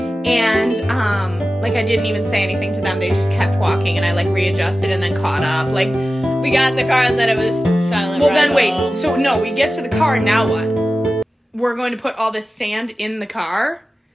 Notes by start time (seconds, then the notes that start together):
Already playing: F3 C4 E4 A4
0.26 E4
0.54 G4
0.70 A4
0.82 G2
1.11 B3
1.40 D4
1.68 A4
1.97 D4
2.25 B3
2.53 D4
2.83 A4
3.10 G2 G4
3.38 B3
3.67 G4
3.96 D4
4.25 G4
4.53 D4
4.82 G4
5.11 D4
5.38 C3 G4
5.66 C4
5.94 G4
6.23 E4
6.51 G4
6.80 E4
7.09 G4
7.37 E4
7.65 F3 A4
7.94 C4
8.22 A4
8.51 F4
8.78 A4
9.07 F4
9.35 A4
9.63 F4
9.91 A2 A4
10.20 C4
10.47 A4
10.76 E4
11.05 A4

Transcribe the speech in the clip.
And um, like I didn't even say anything to them. They just kept walking and I like readjusted and then caught up. Like, We got in the car and then it was silent. well, then wait. home. So no, we get to the car. Now what? We're going to put all this sand in the car.